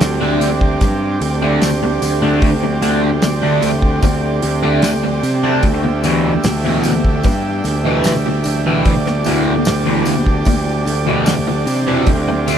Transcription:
Already playing: transistor combo organ C4 G4 D5
0.01 picked electric bass D2, muted distorted electric guitar stroke, snare, open hi-hat, tambourine
0.20 distorted electric guitar D3 A3 D4
0.40 picked electric bass D2, open hi-hat, tambourine
0.61 kick
0.81 picked electric bass G2, muted distorted electric guitar stroke, kick, open hi-hat, tambourine
1.21 picked electric bass D2, open hi-hat, tambourine
1.42 distorted electric guitar D3 A3 D4
1.62 picked electric bass D2, snare, open hi-hat, tambourine
1.83 muted distorted electric guitar stroke
2.02 picked electric bass D2, open hi-hat, tambourine
2.22 distorted electric guitar D3 A3 D4
2.42 picked electric bass D2, kick, open hi-hat
2.63 muted distorted electric guitar stroke
2.82 picked electric bass D2, distorted electric guitar D3 A3 D4, open hi-hat, tambourine
3.22 picked electric bass D2, muted distorted electric guitar stroke, snare, open hi-hat, tambourine
3.42 distorted electric guitar D3 A3 D4
3.62 picked electric bass D2, open hi-hat, tambourine
3.82 kick
4.03 picked electric bass D2, muted distorted electric guitar stroke, kick, open hi-hat, tambourine
4.42 picked electric bass D2, open hi-hat, tambourine
4.63 distorted electric guitar D3 A3 D4
4.82 picked electric bass D2, snare, open hi-hat, tambourine
5.04 muted distorted electric guitar stroke
5.23 picked electric bass C3, open hi-hat, tambourine
5.43 distorted electric guitar D3 A3 D4
5.63 picked electric bass D2, transistor combo organ D4 E5, kick, open hi-hat
5.83 muted distorted electric guitar stroke
6.04 distorted electric guitar E2 B2 E3, open hi-hat, tambourine
6.44 picked electric bass D2, muted distorted electric guitar stroke, snare, open hi-hat, tambourine
6.64 distorted electric guitar E2 B2 E3
6.84 picked electric bass D2, open hi-hat, tambourine
7.05 kick
7.23 picked electric bass G2, muted distorted electric guitar stroke, kick, open hi-hat, tambourine
7.64 picked electric bass D2, snare, open hi-hat, tambourine
7.85 distorted electric guitar E2 B2 E3
8.04 picked electric bass D2, snare, open hi-hat, tambourine
8.26 muted distorted electric guitar stroke
8.44 picked electric bass D2, open hi-hat, tambourine
8.66 distorted electric guitar E2 B2 E3
8.85 picked electric bass D2, transistor combo organ D5, kick, open hi-hat, tambourine
9.07 muted distorted electric guitar stroke, snare
9.24 picked electric bass D2, distorted electric guitar E2 B2 E3, open hi-hat, tambourine
9.65 picked electric bass D2, muted distorted electric guitar stroke, snare, open hi-hat, tambourine
9.85 distorted electric guitar E2 B2 E3
10.05 picked electric bass D2, open hi-hat, tambourine
10.26 kick
10.45 picked electric bass D2, muted distorted electric guitar stroke, kick, open hi-hat, tambourine
10.86 picked electric bass D2, open hi-hat, tambourine
11.07 distorted electric guitar E2 B2 E3
11.26 picked electric bass D2, snare, open hi-hat, tambourine
11.47 muted distorted electric guitar stroke
11.66 picked electric bass C3, open hi-hat, tambourine
11.87 distorted electric guitar E2 B2 E3
12.07 picked electric bass D2, transistor combo organ C4, kick, open hi-hat
12.28 muted distorted electric guitar stroke
12.47 distorted electric guitar D3 A3 D4, open hi-hat, tambourine

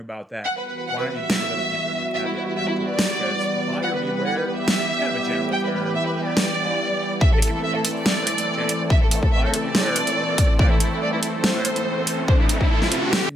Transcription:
0.45 supersaw synth E3 G3 B3 F#4, violin section F#5
0.56 violin section B4
0.66 violin section B4
0.78 violin section B4
0.87 violin section F#5
0.99 violin section B4
1.08 violin section B4
1.20 violin section E5
1.30 snare
2.14 violin section E5
2.25 violin section E4
2.35 violin section E4
2.47 violin section E4
2.56 violin section E5
2.68 violin section E4
2.78 violin section E4
2.89 violin section D5
2.99 snare
3.83 supersaw synth G4, violin section F#5
3.94 violin section B4
4.04 violin section B4
4.16 violin section B4
4.25 violin section F#5
4.37 violin section B4
4.47 violin section B4
4.58 violin section E5
4.68 snare
5.52 violin section G5
5.63 violin section B4
5.73 violin section B4
5.85 violin section B4
5.94 violin section E5
6.06 violin section B4
6.16 violin section B4
6.27 violin section D5
6.37 snare
7.21 supersaw synth A3 C4 A4, violin section E5, kick
7.33 violin section A4
7.42 violin section A4, closed hi-hat
7.54 violin section A4
7.63 violin section E5
7.75 violin section A4
7.85 violin section A4, closed hi-hat
7.96 violin section D5
8.06 snare
8.27 closed hi-hat
8.38 closed hi-hat
8.69 closed hi-hat
8.90 violin section E5, kick
9.02 violin section A4
9.11 violin section A4, closed hi-hat
9.23 violin section A4, kick
9.33 violin section E5
9.44 violin section A4
9.54 violin section A4, closed hi-hat
9.65 violin section D5
9.75 snare
9.96 closed hi-hat
10.07 closed hi-hat
10.38 kick, closed hi-hat
10.59 violin section D5, kick, riser
10.71 violin section E4
10.80 violin section E4, closed hi-hat
10.92 violin section E4
11.02 violin section D5
11.13 violin section E4
11.23 violin section E4, closed hi-hat
11.34 violin section C5
11.44 snare
11.65 closed hi-hat
11.76 closed hi-hat
12.07 closed hi-hat
12.28 violin section C5, kick
12.40 violin section E4
12.49 violin section E4, closed hi-hat
12.61 violin section E4, kick
12.71 violin section A4
12.82 violin section E4, snare
12.92 violin section E4, closed hi-hat
13.03 violin section G4
13.13 snare

